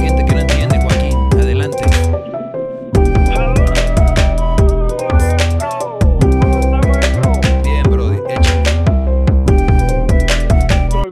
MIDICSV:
0, 0, Header, 1, 6, 480
1, 0, Start_track
1, 0, Key_signature, 1, "minor"
1, 0, Tempo, 408163
1, 1546, Time_signature, 4, 2, 24, 8
1, 12980, End_track
2, 0, Start_track
2, 0, Title_t, "Flute"
2, 0, Program_c, 0, 73
2, 0, Note_on_c, 0, 79, 104
2, 301, Note_off_c, 0, 79, 0
2, 344, Note_on_c, 0, 76, 89
2, 797, Note_off_c, 0, 76, 0
2, 823, Note_on_c, 0, 78, 88
2, 1053, Note_off_c, 0, 78, 0
2, 1066, Note_on_c, 0, 79, 74
2, 1294, Note_off_c, 0, 79, 0
2, 1305, Note_on_c, 0, 83, 78
2, 1534, Note_off_c, 0, 83, 0
2, 2026, Note_on_c, 0, 79, 88
2, 2478, Note_off_c, 0, 79, 0
2, 3469, Note_on_c, 0, 79, 117
2, 4145, Note_off_c, 0, 79, 0
2, 4187, Note_on_c, 0, 76, 83
2, 4638, Note_off_c, 0, 76, 0
2, 4668, Note_on_c, 0, 78, 94
2, 4895, Note_off_c, 0, 78, 0
2, 4906, Note_on_c, 0, 79, 94
2, 5135, Note_off_c, 0, 79, 0
2, 5145, Note_on_c, 0, 83, 82
2, 5374, Note_off_c, 0, 83, 0
2, 5866, Note_on_c, 0, 79, 94
2, 6543, Note_off_c, 0, 79, 0
2, 6584, Note_on_c, 0, 81, 86
2, 6814, Note_off_c, 0, 81, 0
2, 7305, Note_on_c, 0, 79, 104
2, 7983, Note_off_c, 0, 79, 0
2, 8027, Note_on_c, 0, 76, 90
2, 8478, Note_off_c, 0, 76, 0
2, 8502, Note_on_c, 0, 78, 88
2, 8732, Note_off_c, 0, 78, 0
2, 8746, Note_on_c, 0, 79, 75
2, 8974, Note_off_c, 0, 79, 0
2, 8987, Note_on_c, 0, 83, 81
2, 9215, Note_off_c, 0, 83, 0
2, 9707, Note_on_c, 0, 79, 84
2, 10158, Note_off_c, 0, 79, 0
2, 11145, Note_on_c, 0, 79, 123
2, 11823, Note_off_c, 0, 79, 0
2, 11867, Note_on_c, 0, 76, 84
2, 12318, Note_off_c, 0, 76, 0
2, 12348, Note_on_c, 0, 78, 97
2, 12575, Note_off_c, 0, 78, 0
2, 12586, Note_on_c, 0, 79, 95
2, 12814, Note_off_c, 0, 79, 0
2, 12826, Note_on_c, 0, 83, 88
2, 12980, Note_off_c, 0, 83, 0
2, 12980, End_track
3, 0, Start_track
3, 0, Title_t, "Felt piano"
3, 0, Program_c, 1, 0
3, 107, Note_on_c, 1, 72, 80
3, 307, Note_off_c, 1, 72, 0
3, 347, Note_on_c, 1, 71, 74
3, 546, Note_off_c, 1, 71, 0
3, 584, Note_on_c, 1, 74, 91
3, 785, Note_off_c, 1, 74, 0
3, 827, Note_on_c, 1, 76, 93
3, 1027, Note_off_c, 1, 76, 0
3, 1067, Note_on_c, 1, 72, 79
3, 1518, Note_off_c, 1, 72, 0
3, 1545, Note_on_c, 1, 67, 95
3, 1891, Note_off_c, 1, 67, 0
3, 1914, Note_on_c, 1, 71, 85
3, 2008, Note_off_c, 1, 71, 0
3, 2026, Note_on_c, 1, 72, 90
3, 2226, Note_off_c, 1, 72, 0
3, 2266, Note_on_c, 1, 71, 82
3, 2466, Note_off_c, 1, 71, 0
3, 2507, Note_on_c, 1, 74, 84
3, 2707, Note_off_c, 1, 74, 0
3, 2747, Note_on_c, 1, 76, 79
3, 2947, Note_off_c, 1, 76, 0
3, 2986, Note_on_c, 1, 72, 81
3, 3438, Note_off_c, 1, 72, 0
3, 3466, Note_on_c, 1, 67, 112
3, 3812, Note_off_c, 1, 67, 0
3, 3835, Note_on_c, 1, 71, 68
3, 3928, Note_off_c, 1, 71, 0
3, 3948, Note_on_c, 1, 72, 86
3, 4148, Note_off_c, 1, 72, 0
3, 4188, Note_on_c, 1, 71, 74
3, 4388, Note_off_c, 1, 71, 0
3, 4429, Note_on_c, 1, 74, 87
3, 4628, Note_off_c, 1, 74, 0
3, 4668, Note_on_c, 1, 76, 88
3, 4867, Note_off_c, 1, 76, 0
3, 4907, Note_on_c, 1, 74, 74
3, 5358, Note_off_c, 1, 74, 0
3, 5388, Note_on_c, 1, 67, 94
3, 5733, Note_off_c, 1, 67, 0
3, 5754, Note_on_c, 1, 71, 83
3, 5848, Note_off_c, 1, 71, 0
3, 5869, Note_on_c, 1, 72, 89
3, 6068, Note_off_c, 1, 72, 0
3, 6108, Note_on_c, 1, 71, 82
3, 6307, Note_off_c, 1, 71, 0
3, 6347, Note_on_c, 1, 74, 91
3, 6547, Note_off_c, 1, 74, 0
3, 6586, Note_on_c, 1, 76, 77
3, 6786, Note_off_c, 1, 76, 0
3, 6826, Note_on_c, 1, 74, 84
3, 7278, Note_off_c, 1, 74, 0
3, 7306, Note_on_c, 1, 67, 108
3, 7651, Note_off_c, 1, 67, 0
3, 7674, Note_on_c, 1, 71, 74
3, 7768, Note_off_c, 1, 71, 0
3, 7787, Note_on_c, 1, 72, 78
3, 7986, Note_off_c, 1, 72, 0
3, 8026, Note_on_c, 1, 71, 75
3, 8226, Note_off_c, 1, 71, 0
3, 8266, Note_on_c, 1, 74, 88
3, 8466, Note_off_c, 1, 74, 0
3, 8504, Note_on_c, 1, 76, 88
3, 8705, Note_off_c, 1, 76, 0
3, 8745, Note_on_c, 1, 72, 74
3, 9197, Note_off_c, 1, 72, 0
3, 9225, Note_on_c, 1, 67, 95
3, 9571, Note_off_c, 1, 67, 0
3, 9593, Note_on_c, 1, 71, 86
3, 9687, Note_off_c, 1, 71, 0
3, 9704, Note_on_c, 1, 72, 86
3, 9905, Note_off_c, 1, 72, 0
3, 9945, Note_on_c, 1, 71, 81
3, 10145, Note_off_c, 1, 71, 0
3, 10184, Note_on_c, 1, 74, 89
3, 10385, Note_off_c, 1, 74, 0
3, 10425, Note_on_c, 1, 76, 82
3, 10626, Note_off_c, 1, 76, 0
3, 10664, Note_on_c, 1, 72, 82
3, 11116, Note_off_c, 1, 72, 0
3, 11145, Note_on_c, 1, 67, 111
3, 11491, Note_off_c, 1, 67, 0
3, 11513, Note_on_c, 1, 71, 71
3, 11607, Note_off_c, 1, 71, 0
3, 11625, Note_on_c, 1, 72, 85
3, 11826, Note_off_c, 1, 72, 0
3, 11867, Note_on_c, 1, 71, 75
3, 12067, Note_off_c, 1, 71, 0
3, 12106, Note_on_c, 1, 74, 89
3, 12306, Note_off_c, 1, 74, 0
3, 12347, Note_on_c, 1, 76, 87
3, 12547, Note_off_c, 1, 76, 0
3, 12587, Note_on_c, 1, 74, 76
3, 12980, Note_off_c, 1, 74, 0
3, 12980, End_track
4, 0, Start_track
4, 0, Title_t, "Synth keys"
4, 0, Program_c, 2, 88
4, 0, Control_c, 2, 64, 127
4, 0, Note_on_c, 2, 48, 70
4, 0, Note_on_c, 2, 52, 57
4, 0, Note_on_c, 2, 60, 61
4, 0, Note_on_c, 2, 67, 74
4, 3407, Note_off_c, 2, 48, 0
4, 3415, Note_off_c, 2, 52, 0
4, 3424, Note_off_c, 2, 60, 0
4, 3433, Note_off_c, 2, 67, 0
4, 3440, Note_on_c, 2, 47, 71
4, 3457, Note_on_c, 2, 52, 65
4, 3475, Note_on_c, 2, 62, 62
4, 3482, Control_c, 2, 64, 0
4, 3493, Note_on_c, 2, 67, 69
4, 3719, Control_c, 2, 64, 127
4, 7246, Note_off_c, 2, 47, 0
4, 7255, Note_off_c, 2, 52, 0
4, 7264, Note_off_c, 2, 62, 0
4, 7273, Note_off_c, 2, 67, 0
4, 7281, Note_on_c, 2, 48, 70
4, 7298, Note_on_c, 2, 52, 58
4, 7316, Note_on_c, 2, 60, 62
4, 7324, Control_c, 2, 64, 0
4, 7334, Note_on_c, 2, 67, 76
4, 7562, Control_c, 2, 64, 127
4, 11087, Note_off_c, 2, 48, 0
4, 11096, Note_off_c, 2, 52, 0
4, 11105, Note_off_c, 2, 60, 0
4, 11114, Note_off_c, 2, 67, 0
4, 11119, Note_on_c, 2, 47, 72
4, 11137, Note_on_c, 2, 52, 64
4, 11155, Note_on_c, 2, 62, 63
4, 11163, Control_c, 2, 64, 0
4, 11172, Note_on_c, 2, 67, 71
4, 11363, Control_c, 2, 64, 127
4, 12980, Note_off_c, 2, 47, 0
4, 12980, Note_off_c, 2, 52, 0
4, 12980, Note_off_c, 2, 62, 0
4, 12980, Note_off_c, 2, 67, 0
4, 12980, End_track
5, 0, Start_track
5, 0, Title_t, "808-style bass"
5, 0, Program_c, 3, 38
5, 0, Note_on_c, 3, 36, 113
5, 328, Note_off_c, 3, 36, 0
5, 346, Note_on_c, 3, 36, 109
5, 714, Note_on_c, 3, 48, 101
5, 732, Note_off_c, 3, 36, 0
5, 821, Note_off_c, 3, 48, 0
5, 827, Note_on_c, 3, 36, 104
5, 1057, Note_off_c, 3, 36, 0
5, 1066, Note_on_c, 3, 36, 108
5, 1527, Note_off_c, 3, 36, 0
5, 1547, Note_on_c, 3, 36, 109
5, 1787, Note_on_c, 3, 43, 105
5, 1805, Note_off_c, 3, 36, 0
5, 1908, Note_off_c, 3, 43, 0
5, 2155, Note_on_c, 3, 40, 107
5, 2507, Note_off_c, 3, 40, 0
5, 3467, Note_on_c, 3, 28, 112
5, 3697, Note_off_c, 3, 28, 0
5, 3707, Note_on_c, 3, 28, 113
5, 3947, Note_on_c, 3, 26, 104
5, 3964, Note_off_c, 3, 28, 0
5, 4074, Note_on_c, 3, 28, 103
5, 4092, Note_off_c, 3, 26, 0
5, 4179, Note_off_c, 3, 28, 0
5, 4186, Note_on_c, 3, 28, 107
5, 4647, Note_off_c, 3, 28, 0
5, 4667, Note_on_c, 3, 28, 108
5, 4897, Note_off_c, 3, 28, 0
5, 4907, Note_on_c, 3, 28, 105
5, 5368, Note_off_c, 3, 28, 0
5, 5387, Note_on_c, 3, 28, 117
5, 5740, Note_off_c, 3, 28, 0
5, 5995, Note_on_c, 3, 40, 105
5, 6564, Note_off_c, 3, 40, 0
5, 7068, Note_on_c, 3, 28, 110
5, 7298, Note_off_c, 3, 28, 0
5, 7308, Note_on_c, 3, 36, 117
5, 7538, Note_off_c, 3, 36, 0
5, 7549, Note_on_c, 3, 36, 108
5, 8009, Note_off_c, 3, 36, 0
5, 8027, Note_on_c, 3, 36, 105
5, 8394, Note_on_c, 3, 48, 101
5, 8411, Note_off_c, 3, 36, 0
5, 8501, Note_off_c, 3, 48, 0
5, 8508, Note_on_c, 3, 36, 108
5, 8738, Note_off_c, 3, 36, 0
5, 8747, Note_on_c, 3, 36, 106
5, 9207, Note_off_c, 3, 36, 0
5, 9227, Note_on_c, 3, 36, 109
5, 9467, Note_on_c, 3, 43, 106
5, 9484, Note_off_c, 3, 36, 0
5, 9588, Note_off_c, 3, 43, 0
5, 9835, Note_on_c, 3, 40, 109
5, 10073, Note_on_c, 3, 38, 100
5, 10091, Note_off_c, 3, 40, 0
5, 10248, Note_on_c, 3, 40, 105
5, 10266, Note_off_c, 3, 38, 0
5, 10417, Note_off_c, 3, 40, 0
5, 10427, Note_on_c, 3, 36, 108
5, 10888, Note_off_c, 3, 36, 0
5, 10907, Note_on_c, 3, 36, 107
5, 11137, Note_off_c, 3, 36, 0
5, 11147, Note_on_c, 3, 28, 111
5, 11377, Note_off_c, 3, 28, 0
5, 11388, Note_on_c, 3, 28, 114
5, 11626, Note_on_c, 3, 26, 101
5, 11644, Note_off_c, 3, 28, 0
5, 11754, Note_on_c, 3, 28, 102
5, 11772, Note_off_c, 3, 26, 0
5, 11861, Note_off_c, 3, 28, 0
5, 11866, Note_on_c, 3, 28, 105
5, 12327, Note_off_c, 3, 28, 0
5, 12347, Note_on_c, 3, 28, 105
5, 12577, Note_off_c, 3, 28, 0
5, 12586, Note_on_c, 3, 28, 107
5, 12980, Note_off_c, 3, 28, 0
5, 12980, End_track
6, 0, Start_track
6, 0, Title_t, "Drums"
6, 106, Note_on_c, 9, 42, 80
6, 224, Note_off_c, 9, 42, 0
6, 346, Note_on_c, 9, 36, 92
6, 349, Note_on_c, 9, 42, 84
6, 464, Note_off_c, 9, 36, 0
6, 467, Note_off_c, 9, 42, 0
6, 476, Note_on_c, 9, 42, 69
6, 586, Note_on_c, 9, 39, 125
6, 588, Note_off_c, 9, 42, 0
6, 588, Note_on_c, 9, 42, 82
6, 704, Note_off_c, 9, 39, 0
6, 706, Note_off_c, 9, 42, 0
6, 713, Note_on_c, 9, 42, 62
6, 826, Note_off_c, 9, 42, 0
6, 826, Note_on_c, 9, 42, 87
6, 827, Note_on_c, 9, 36, 100
6, 944, Note_off_c, 9, 42, 0
6, 945, Note_off_c, 9, 36, 0
6, 953, Note_on_c, 9, 42, 65
6, 1066, Note_on_c, 9, 36, 98
6, 1066, Note_on_c, 9, 39, 88
6, 1067, Note_off_c, 9, 42, 0
6, 1067, Note_on_c, 9, 42, 73
6, 1183, Note_off_c, 9, 36, 0
6, 1184, Note_off_c, 9, 39, 0
6, 1184, Note_off_c, 9, 42, 0
6, 1307, Note_on_c, 9, 42, 75
6, 1425, Note_off_c, 9, 42, 0
6, 1546, Note_on_c, 9, 42, 74
6, 1547, Note_on_c, 9, 36, 115
6, 1664, Note_off_c, 9, 36, 0
6, 1664, Note_off_c, 9, 42, 0
6, 1672, Note_on_c, 9, 42, 53
6, 1789, Note_off_c, 9, 42, 0
6, 1915, Note_on_c, 9, 42, 67
6, 2028, Note_off_c, 9, 42, 0
6, 2028, Note_on_c, 9, 42, 52
6, 2091, Note_off_c, 9, 42, 0
6, 2091, Note_on_c, 9, 42, 65
6, 2154, Note_off_c, 9, 42, 0
6, 2154, Note_on_c, 9, 36, 95
6, 2154, Note_on_c, 9, 42, 74
6, 2211, Note_off_c, 9, 42, 0
6, 2211, Note_on_c, 9, 42, 85
6, 2267, Note_on_c, 9, 39, 106
6, 2270, Note_on_c, 9, 46, 87
6, 2272, Note_off_c, 9, 36, 0
6, 2329, Note_off_c, 9, 42, 0
6, 2385, Note_off_c, 9, 39, 0
6, 2387, Note_off_c, 9, 46, 0
6, 2396, Note_on_c, 9, 42, 71
6, 2514, Note_off_c, 9, 42, 0
6, 3466, Note_on_c, 9, 42, 74
6, 3467, Note_on_c, 9, 36, 117
6, 3584, Note_off_c, 9, 36, 0
6, 3584, Note_off_c, 9, 42, 0
6, 3592, Note_on_c, 9, 42, 53
6, 3707, Note_on_c, 9, 36, 98
6, 3709, Note_off_c, 9, 42, 0
6, 3825, Note_off_c, 9, 36, 0
6, 3834, Note_on_c, 9, 42, 66
6, 3947, Note_off_c, 9, 42, 0
6, 3947, Note_on_c, 9, 42, 80
6, 4064, Note_off_c, 9, 42, 0
6, 4186, Note_on_c, 9, 36, 93
6, 4189, Note_on_c, 9, 42, 84
6, 4304, Note_off_c, 9, 36, 0
6, 4307, Note_off_c, 9, 42, 0
6, 4316, Note_on_c, 9, 42, 69
6, 4427, Note_on_c, 9, 39, 118
6, 4428, Note_off_c, 9, 42, 0
6, 4428, Note_on_c, 9, 42, 84
6, 4544, Note_off_c, 9, 39, 0
6, 4546, Note_off_c, 9, 42, 0
6, 4554, Note_on_c, 9, 42, 61
6, 4666, Note_off_c, 9, 42, 0
6, 4666, Note_on_c, 9, 42, 87
6, 4667, Note_on_c, 9, 36, 103
6, 4784, Note_off_c, 9, 42, 0
6, 4785, Note_off_c, 9, 36, 0
6, 4793, Note_on_c, 9, 42, 65
6, 4906, Note_on_c, 9, 36, 99
6, 4907, Note_off_c, 9, 42, 0
6, 4907, Note_on_c, 9, 39, 92
6, 4907, Note_on_c, 9, 42, 73
6, 5024, Note_off_c, 9, 36, 0
6, 5025, Note_off_c, 9, 39, 0
6, 5025, Note_off_c, 9, 42, 0
6, 5149, Note_on_c, 9, 42, 77
6, 5266, Note_off_c, 9, 42, 0
6, 5387, Note_on_c, 9, 36, 120
6, 5387, Note_on_c, 9, 42, 75
6, 5504, Note_off_c, 9, 42, 0
6, 5505, Note_off_c, 9, 36, 0
6, 5513, Note_on_c, 9, 42, 56
6, 5630, Note_off_c, 9, 42, 0
6, 5755, Note_on_c, 9, 42, 65
6, 5868, Note_off_c, 9, 42, 0
6, 5868, Note_on_c, 9, 42, 84
6, 5986, Note_off_c, 9, 42, 0
6, 5995, Note_on_c, 9, 36, 94
6, 6111, Note_on_c, 9, 46, 87
6, 6113, Note_off_c, 9, 36, 0
6, 6228, Note_off_c, 9, 46, 0
6, 6237, Note_on_c, 9, 42, 69
6, 6347, Note_on_c, 9, 39, 124
6, 6349, Note_off_c, 9, 42, 0
6, 6349, Note_on_c, 9, 42, 83
6, 6465, Note_off_c, 9, 39, 0
6, 6467, Note_off_c, 9, 42, 0
6, 6474, Note_on_c, 9, 42, 62
6, 6586, Note_off_c, 9, 42, 0
6, 6586, Note_on_c, 9, 42, 91
6, 6704, Note_off_c, 9, 42, 0
6, 6713, Note_on_c, 9, 42, 67
6, 6827, Note_off_c, 9, 42, 0
6, 6827, Note_on_c, 9, 42, 71
6, 6944, Note_off_c, 9, 42, 0
6, 7068, Note_on_c, 9, 36, 105
6, 7068, Note_on_c, 9, 42, 75
6, 7185, Note_off_c, 9, 36, 0
6, 7185, Note_off_c, 9, 42, 0
6, 7307, Note_on_c, 9, 42, 75
6, 7308, Note_on_c, 9, 36, 114
6, 7424, Note_off_c, 9, 42, 0
6, 7425, Note_off_c, 9, 36, 0
6, 7433, Note_on_c, 9, 42, 54
6, 7549, Note_on_c, 9, 36, 102
6, 7551, Note_off_c, 9, 42, 0
6, 7666, Note_off_c, 9, 36, 0
6, 7676, Note_on_c, 9, 42, 64
6, 7789, Note_off_c, 9, 42, 0
6, 7789, Note_on_c, 9, 42, 83
6, 7906, Note_off_c, 9, 42, 0
6, 8027, Note_on_c, 9, 36, 94
6, 8031, Note_on_c, 9, 42, 85
6, 8145, Note_off_c, 9, 36, 0
6, 8148, Note_off_c, 9, 42, 0
6, 8157, Note_on_c, 9, 42, 70
6, 8267, Note_on_c, 9, 39, 122
6, 8269, Note_off_c, 9, 42, 0
6, 8269, Note_on_c, 9, 42, 83
6, 8385, Note_off_c, 9, 39, 0
6, 8386, Note_off_c, 9, 42, 0
6, 8394, Note_on_c, 9, 42, 62
6, 8507, Note_off_c, 9, 42, 0
6, 8507, Note_on_c, 9, 42, 91
6, 8508, Note_on_c, 9, 36, 104
6, 8624, Note_off_c, 9, 42, 0
6, 8625, Note_off_c, 9, 36, 0
6, 8634, Note_on_c, 9, 42, 67
6, 8746, Note_on_c, 9, 36, 98
6, 8747, Note_off_c, 9, 42, 0
6, 8747, Note_on_c, 9, 39, 93
6, 8747, Note_on_c, 9, 42, 75
6, 8864, Note_off_c, 9, 36, 0
6, 8865, Note_off_c, 9, 39, 0
6, 8865, Note_off_c, 9, 42, 0
6, 8988, Note_on_c, 9, 42, 77
6, 9106, Note_off_c, 9, 42, 0
6, 9227, Note_on_c, 9, 36, 117
6, 9345, Note_off_c, 9, 36, 0
6, 9834, Note_on_c, 9, 36, 93
6, 9946, Note_on_c, 9, 39, 106
6, 9952, Note_off_c, 9, 36, 0
6, 10063, Note_off_c, 9, 39, 0
6, 10185, Note_on_c, 9, 39, 124
6, 10303, Note_off_c, 9, 39, 0
6, 10427, Note_on_c, 9, 36, 104
6, 10544, Note_off_c, 9, 36, 0
6, 10907, Note_on_c, 9, 36, 107
6, 11024, Note_off_c, 9, 36, 0
6, 11146, Note_on_c, 9, 36, 121
6, 11146, Note_on_c, 9, 42, 75
6, 11263, Note_off_c, 9, 42, 0
6, 11264, Note_off_c, 9, 36, 0
6, 11271, Note_on_c, 9, 42, 55
6, 11387, Note_on_c, 9, 36, 97
6, 11389, Note_off_c, 9, 42, 0
6, 11505, Note_off_c, 9, 36, 0
6, 11515, Note_on_c, 9, 42, 67
6, 11627, Note_off_c, 9, 42, 0
6, 11627, Note_on_c, 9, 42, 85
6, 11745, Note_off_c, 9, 42, 0
6, 11866, Note_on_c, 9, 36, 93
6, 11869, Note_on_c, 9, 42, 83
6, 11984, Note_off_c, 9, 36, 0
6, 11987, Note_off_c, 9, 42, 0
6, 11996, Note_on_c, 9, 42, 70
6, 12107, Note_on_c, 9, 39, 123
6, 12108, Note_off_c, 9, 42, 0
6, 12108, Note_on_c, 9, 42, 82
6, 12224, Note_off_c, 9, 39, 0
6, 12226, Note_off_c, 9, 42, 0
6, 12234, Note_on_c, 9, 42, 63
6, 12346, Note_off_c, 9, 42, 0
6, 12346, Note_on_c, 9, 42, 87
6, 12347, Note_on_c, 9, 36, 102
6, 12463, Note_off_c, 9, 42, 0
6, 12465, Note_off_c, 9, 36, 0
6, 12473, Note_on_c, 9, 42, 66
6, 12586, Note_on_c, 9, 36, 98
6, 12587, Note_off_c, 9, 42, 0
6, 12587, Note_on_c, 9, 39, 91
6, 12587, Note_on_c, 9, 42, 73
6, 12704, Note_off_c, 9, 36, 0
6, 12704, Note_off_c, 9, 39, 0
6, 12705, Note_off_c, 9, 42, 0
6, 12828, Note_on_c, 9, 42, 78
6, 12946, Note_off_c, 9, 42, 0
6, 12980, End_track
0, 0, End_of_file